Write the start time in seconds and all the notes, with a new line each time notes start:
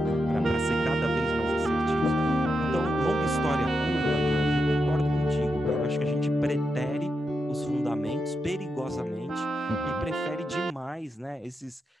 Already playing: D#2 D#3 G3 F4 G4 D#5
0.05 A#3
0.26 G4
0.44 F4 A#4
0.67 A#3
0.85 D#3
1.06 F4
1.25 A#3
1.47 G4
1.64 A#3 G4
1.87 G4
2.02 D#3 A#3 D#4 C5 D5
2.26 C4
2.45 D#3 C4
2.68 G4
2.85 C4 G4
3.07 A#4
3.25 C4
3.47 A#4
3.67 F#4
3.87 C4
4.04 D2 D3 A3 F#4
4.08 D5
4.27 F#4
4.45 D4
4.67 A4
4.86 D4
5.08 A4
5.26 F#4
5.48 D4
5.64 D3 A3 F#4 C5
5.75 D5
6.06 D4
6.46 A4
6.87 D4
7.27 F#4
7.66 D4
8.07 A4
8.47 F#4
8.87 F3
9.28 C4 D#4
9.69 C4
10.10 F4 A4
10.50 C4 F4